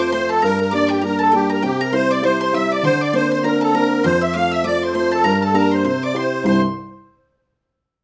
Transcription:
Already playing: F2 A3 C4 F4
0.00 C5 C6
0.11 A3 C4 F4 C5 C6
0.29 A4 A5
0.42 G2 A#4 A#5
0.59 A#4 A#5
0.71 G3 A#3 D4 D5 D6
0.89 G4 G5
1.01 G3 A#3 D4 A#4 A#5
1.19 A4 A5
1.32 G3 A#3 D4 G4 G5
1.50 A#4 A#5
1.62 C3 G4 G5
1.81 A#4 A#5
1.92 G3 C4 E4 C5 C6
2.11 D5 D6
2.22 G3 C4 E4 C5 C6
2.41 C5 C6
2.52 G3 C4 E4 E5 E6
2.72 D5 D6
2.83 D3 C5 C6
3.01 D5 D6
3.13 A#3 C4 D4 C5 C6
3.31 C5 C6
3.43 A#3 C4 D4 A#4 A#5
3.61 A4 A5
3.74 A#3 C4 D4 A#4 A#5
4.04 F2 C5 C6
4.21 E5 E6
4.34 A3 C4 F4 F5 F6
4.52 E5 E6
4.63 A3 C4 F4 D5 D6
4.83 C5 C6
4.94 A3 C4 F4 C5 C6
5.12 A4 A5
5.24 G2 A#4 A#5
5.42 A4 A5
5.52 A#3 D4 G4 A5 A#5
5.57 A#4
5.71 C5 C6
5.84 C3 C5 C6
6.03 D5 D6
6.14 C4 E4 G4 C6
6.19 C5
6.44 C2 G2 C3 G3 E4 G4 C5 C6

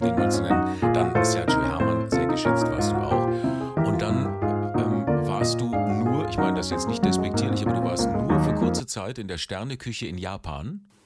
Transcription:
Already playing: F5
0.01 A#3
0.17 G#2 C4 F4
0.33 C#4
0.50 F#2 D#4 F#4 D#5
0.82 A#2 F4 G#4
0.99 F#4
1.15 A2 F4 A4 C5
1.48 C3 D#4 A#4
1.63 C#4
1.79 A2 C4 C5
2.12 C3 F4 A4
2.29 D#4
2.45 A#2 C#4 A#4 C#5
2.61 D#4
2.78 G#2 F4
2.94 F#4
3.11 A#2 G4 C5 G5
3.28 F4
3.44 C3 E4
3.60 G#4
3.77 E3 G4 A#4 E5
3.93 F4
4.09 G2 E4
4.25 G4
4.42 G#2 F4 G#4 F5
4.74 A#2 D#4 F#4
4.91 C#4
5.07 D3 A#3 F4 D5
5.41 A#2 D#5
5.73 G#2 D4 G#4 F5
5.89 F#4
6.06 F4 G#4
6.22 F4
6.38 F#2 D#4 F#4 A#4
6.54 C#4
6.71 C4 G#4 C5
6.87 A#3
7.03 F#2 F#3 F#4
7.18 G#3
7.34 G#2 A#3
7.50 C4
7.66 A#2 C#4 F4
7.82 C4
7.99 C#2 A#3
8.14 G#3
8.30 D#2 F#3 D#4
8.46 G#3
8.61 F2 A#3

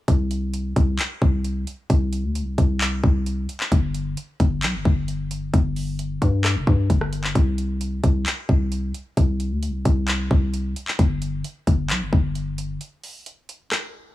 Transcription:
0.08 C2, kick, closed hi-hat
0.31 closed hi-hat
0.54 closed hi-hat
0.76 C2, kick, closed hi-hat
0.99 clap, closed hi-hat
1.22 C2, kick
1.44 closed hi-hat
1.67 closed hi-hat
1.90 C2, kick, closed hi-hat
2.13 closed hi-hat
2.24 D2
2.35 closed hi-hat
2.41 C2
2.58 C2, kick, closed hi-hat
2.81 clap, closed hi-hat
3.04 C2, kick
3.26 closed hi-hat
3.49 closed hi-hat
3.60 clap
3.72 G1, kick, closed hi-hat
3.94 closed hi-hat
4.17 closed hi-hat
4.40 G1, kick, closed hi-hat
4.63 B1, clap, closed hi-hat
4.74 G1
4.85 G1, kick
5.08 closed hi-hat
5.31 closed hi-hat
5.54 G1, kick, closed hi-hat
5.76 open hi-hat
5.99 closed hi-hat
6.22 G2, kick, closed hi-hat
6.44 cross-stick, clap, closed hi-hat
6.56 F1
6.67 G2, kick
6.90 G1, kick, closed hi-hat
7.01 cross-stick
7.13 closed hi-hat
7.24 clap
7.35 C2, kick, closed hi-hat
7.58 closed hi-hat
7.81 closed hi-hat
8.04 C2, kick, closed hi-hat
8.26 clap, closed hi-hat
8.49 C2, kick
8.72 closed hi-hat
8.94 closed hi-hat
9.17 C2, kick, closed hi-hat
9.40 closed hi-hat
9.51 D2
9.63 closed hi-hat
9.68 C2
9.85 C2, kick, closed hi-hat
10.08 clap, closed hi-hat
10.31 C2, kick
10.54 closed hi-hat
10.76 closed hi-hat
10.88 clap
10.99 G1, kick, closed hi-hat
11.22 closed hi-hat
11.44 closed hi-hat
11.67 G1, kick, closed hi-hat
11.90 B1, clap, closed hi-hat
12.01 G1
12.13 G1, kick
12.35 closed hi-hat
12.58 closed hi-hat
12.81 closed hi-hat
13.04 open hi-hat
13.26 closed hi-hat
13.49 closed hi-hat
13.72 cross-stick, clap, closed hi-hat

